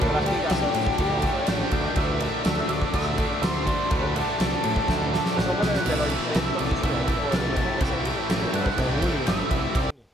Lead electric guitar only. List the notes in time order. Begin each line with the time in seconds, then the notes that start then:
0.01 A4
0.26 G4
1.49 G5
1.98 E5
2.70 D5
2.94 E5
3.44 C5
3.92 B4
4.17 A4
5.37 F#5
5.86 E5
6.58 D5
6.84 E5
7.31 A5
7.82 G5
8.55 F#5
8.78 G5
9.28 E5
9.76 D5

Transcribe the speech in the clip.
que Prácticamente, subió fue en mayo 27. Ok. Ya estamos a... Eso fue desde Ya- los ya- intentos que sí, hicimos ya- ya por el último que remotos. se hizo porque ya fue empezó el de, julio, Ya empezó julio.